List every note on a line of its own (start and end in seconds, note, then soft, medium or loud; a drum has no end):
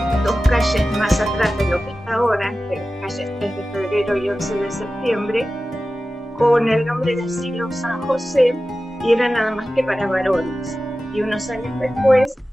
0.00 0.42 C2 medium
0.00 0.11 C3 medium
0.00 1.11 C3 medium
0.00 0.10 C4 medium
0.00 0.78 D#4 medium
0.00 0.12 G4 medium
0.00 1.43 G4 medium
0.00 0.43 D#5 medium
0.00 0.14 F5 medium
0.00 0.60 D#6 medium
0.10 0.28 D#3 medium
0.10 1.73 G3 medium
0.10 0.28 C4 medium
0.10 0.29 D4 medium
0.10 0.26 G4 medium
0.10 floor tom medium
0.14 1.40 D#5 medium
0.28 0.63 C4 soft
0.28 0.59 G4 medium
0.28 0.94 C6 medium
0.44 0.77 C2 medium
0.44 1.11 C4 medium
0.44 0.76 D#5 medium
0.44 kick loud
0.44 floor tom loud
0.60 0.78 D4 soft
0.60 0.77 G4 soft
0.60 0.94 D6 medium
0.64 0.76 C4 soft
0.76 0.94 C3 medium
0.76 0.93 D#3 medium
0.76 0.94 C4 medium
0.76 0.92 D4 medium
0.76 1.73 D#4 medium
0.76 0.90 G4 medium
0.76 1.08 D#5 medium
0.76 floor tom medium
0.92 1.08 C4 soft
0.92 1.10 D4 medium
0.92 1.09 G4 medium
0.92 1.59 D#6 medium
1.09 1.73 C2 medium
1.09 1.76 G2 medium
1.09 1.59 C3 medium
1.09 1.59 D#3 medium
1.09 1.59 C4 medium
1.09 1.73 C4 medium
1.09 1.57 G4 loud
1.09 1.42 D#5 medium
1.09 kick loud
1.09 snare medium
1.26 1.76 C6 medium
1.43 3.74 G4 medium
1.43 1.76 D#5 medium
1.43 snare medium
1.58 1.77 C4 soft
1.58 1.77 D4 soft
1.58 1.76 G4 medium
1.58 1.76 D6 medium
1.58 floor tom medium
1.77 4.40 G2 soft
2.09 4.36 G3 soft
2.43 3.07 B3 soft
2.75 3.40 D4 soft
3.08 4.06 B3 soft
3.41 4.39 D4 soft
3.74 4.36 D5 soft
4.07 4.36 B3 soft
4.39 6.37 C3 soft
4.39 4.72 G3 soft
4.39 5.05 D4 soft
4.39 5.40 D#4 soft
4.39 7.05 G4 soft
4.73 7.00 G3 soft
5.06 5.71 D4 soft
5.40 6.41 D#4 soft
5.72 7.00 D4 soft
6.38 6.70 D3 soft
6.70 7.04 D#3 soft
7.03 9.67 F3 medium
7.37 9.64 C4 soft
7.70 8.35 D#4 soft
8.02 8.68 G#4 soft
8.35 9.34 D#4 soft
8.69 8.99 G#4 soft
9.00 9.63 G#4 soft
9.35 9.64 D#4 soft
9.66 12.25 C3 medium
10.00 12.25 G3 soft
10.33 10.98 D4 soft
10.66 11.31 D#4 soft
10.99 12.25 D4 soft
11.32 12.25 D#4 soft
11.64 11.96 B2 soft
11.96 12.25 G#2 soft
11.96 12.25 G5 medium